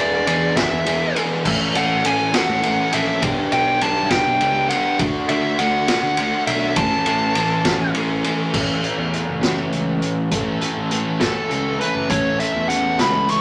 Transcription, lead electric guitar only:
Already playing: D5
0.28 D5
0.57 E5
1.77 F#5
2.06 G#5
2.35 F#5
2.94 E5
3.53 G5
3.83 A5
4.10 G5
4.69 F#5
5.29 E5
5.58 F#5
6.47 E5
6.76 A5
11.21 A4
11.81 B4
12.10 C#5
12.40 E5
12.68 F#5
13.01 B5
13.30 C#6

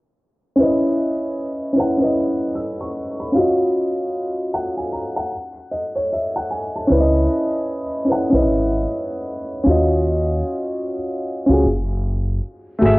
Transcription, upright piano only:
0.56 C#4 E4
0.60 B4 D#5
1.73 C#4 E4
1.77 B4 F#5
1.97 C#4 E4
2.02 B4 D#5
2.55 E6
2.81 C#6
3.20 B5
3.32 C#4 F4
3.37 F#4 D#5
4.54 F#5
4.77 G#5
4.92 A#5
5.16 F#5
5.71 D#5
5.96 C#5
6.13 E5
6.36 F#5
6.50 G#5
6.76 A5
6.87 C#4 E4
6.92 B4 D5
7.00 D#5
8.05 C#4 E4
8.09 B4 F#5
8.30 C#4 E4
8.34 B4 D#5
9.64 C#4 F4
9.68 F#4 D#5
11.46 C#4 F4
11.51 F#4 G#4
12.79 A3 F#4
12.83 G#4 E5

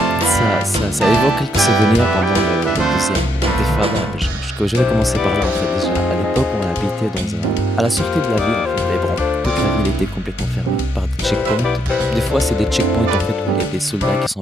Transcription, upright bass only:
Already playing: F2
0.34 G2
0.74 D2
1.15 C2
1.41 muted upright bass stroke
1.54 G2
1.95 F2
2.35 E2
2.75 D2
3.02 muted upright bass stroke
3.14 C2
3.55 B1
3.82 muted upright bass stroke
3.95 A1
4.08 G1
4.22 F1
4.34 C2
4.75 B1
5.15 D2
5.42 muted upright bass stroke
5.55 E2
5.95 F2
6.36 D#2
6.63 muted upright bass stroke
6.76 A#2
7.17 G#2
7.57 G2
7.97 F2
8.23 muted upright bass stroke
8.37 D#2
8.77 F2
9.18 D2
9.58 C2
9.98 G1
10.38 B1
10.79 C2
11.19 A1
11.45 muted upright bass stroke
11.59 B1
12.00 C2
12.39 D2
12.80 F2
13.20 G2
13.61 D3
14.01 C3

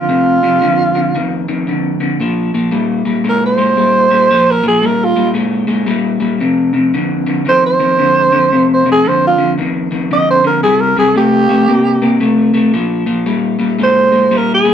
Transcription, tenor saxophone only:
Already playing: F4
3.29 A#4
3.46 C5
4.51 A#4
4.68 G#4
4.86 A#4
5.04 F4
7.49 C5
7.66 C5
8.74 C5
8.91 G#4
9.08 C5
9.27 F4
10.13 D#5
10.30 C5
10.46 A#4
10.63 G#4
10.81 A#4
10.99 G#4
11.17 G4
13.83 C5
14.37 A#4
14.54 G#4

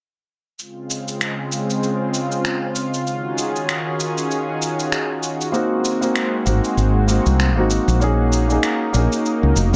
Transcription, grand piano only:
5.52 A#3 C4 D#4 F#4
6.01 A#3 C4 D#4 F#4
6.46 A#3 C4 D#4 F#4
7.07 A#3 C4 D#4 F#4
7.56 A#3 C4 D#4 F#4
8.00 A#3 C#4 D#4 G#4
8.48 A#3 C#4 D#4 G#4
8.93 A#3 C#4 D#4 G#4

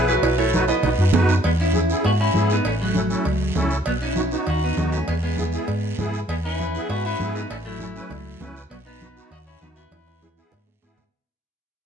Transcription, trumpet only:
0.07 F#3
0.37 A3
0.68 B3
6.29 G#4
6.45 B4
6.91 B4
7.06 B4
7.35 B4
7.50 A4
7.66 E4
8.71 F#4
8.87 B4
9.32 D#5
9.46 C#5
9.61 B4
9.76 B4

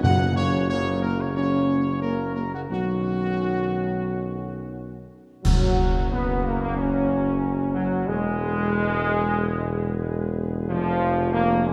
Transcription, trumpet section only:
0.04 F#5
0.36 C#5
0.69 C#5
1.02 A#4
1.20 C#5
1.36 C#5
2.02 A#4
2.36 A#4
2.54 F#4
2.71 F#4
5.45 F#4 A#4
8.08 G#4 B4
10.69 C#5

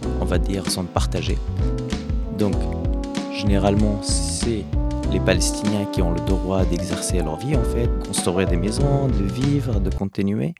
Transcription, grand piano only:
0.01 D#3 A3 B3 C4 F#4
1.58 A3 B3 C4 D#4 A4
2.51 E3 G#3 B3 F#4 C#5
5.02 D#3 A#3 C4 D4 G4
5.08 E3
6.59 C5
6.78 D5
6.89 E3 A#3 C4 D4 A4 E5
7.21 G5
7.51 F#3 A3 B3 C#4 A4
7.60 D4
8.16 C#5 F#5
8.34 B4 E5
8.46 A4 D5
8.66 F#4 B4
8.76 F#3 A3 C4 D#4 A4

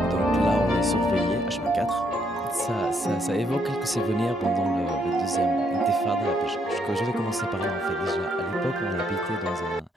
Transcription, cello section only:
Already playing: F2
0.19 A#2
2.12 G#4
2.59 F4
3.06 C#4
3.52 G#4
3.97 F4
4.44 C#4
4.89 F4
5.35 C#4
5.80 F4
6.26 G#4
6.71 A#4
7.16 F4
7.62 G4
8.53 F4
8.99 A4
9.46 A4

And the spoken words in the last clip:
Donc là, on est surveillé H24. Ça, ça, ça, évoque quelques souvenirs pendant le, deuxième intifada. Je, je, vais commencer par là, en fait. Déjà, à l'époque, on habitait dans un...